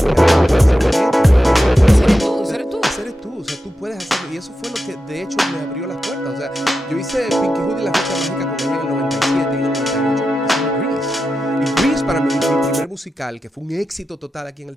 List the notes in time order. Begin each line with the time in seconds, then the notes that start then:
Already playing: B1
0.17 E2 C#4 E4 A4 B4, closed hi-hat, shaker
0.28 clap, closed hi-hat, shaker
0.49 B1, closed hi-hat, shaker
0.60 kick, shaker
0.81 cross-stick, closed hi-hat, shaker
0.92 C#4 E4 A4 B4, closed hi-hat, shaker
1.13 C#4 E4 A4 B4, closed hi-hat, shaker
1.24 B1, kick, cross-stick, shaker
1.45 C#4 E4 A4 B4, closed hi-hat, shaker
1.56 clap, closed hi-hat, shaker
1.76 A1, kick, closed hi-hat, shaker
1.88 kick, snare, shaker
2.08 snare, closed hi-hat, shaker
2.20 C#4 E4 G#4 B4, closed hi-hat
2.46 B4
2.84 clap, closed hi-hat
2.94 E5
3.48 closed hi-hat
4.00 closed hi-hat
4.12 clap, closed hi-hat
4.64 closed hi-hat
4.76 closed hi-hat
5.39 clap, closed hi-hat
6.03 closed hi-hat
6.56 closed hi-hat
6.67 clap, closed hi-hat
7.09 closed hi-hat
7.31 C#4 E4 A4 B4, closed hi-hat
7.64 A4
7.95 clap, closed hi-hat
8.00 closed hi-hat
8.05 closed hi-hat
8.10 closed hi-hat
8.15 closed hi-hat
8.18 closed hi-hat
8.21 closed hi-hat
8.24 closed hi-hat
8.59 closed hi-hat
9.11 closed hi-hat
9.22 clap, closed hi-hat
9.75 closed hi-hat
9.86 closed hi-hat
10.50 clap, closed hi-hat
11.03 closed hi-hat
11.05 closed hi-hat
11.08 closed hi-hat
11.10 closed hi-hat
11.12 closed hi-hat
11.14 closed hi-hat
11.66 closed hi-hat
11.78 clap, closed hi-hat
12.30 closed hi-hat
12.41 C#4 E4 G#4 B4, closed hi-hat, shaker
12.62 shaker
12.74 shaker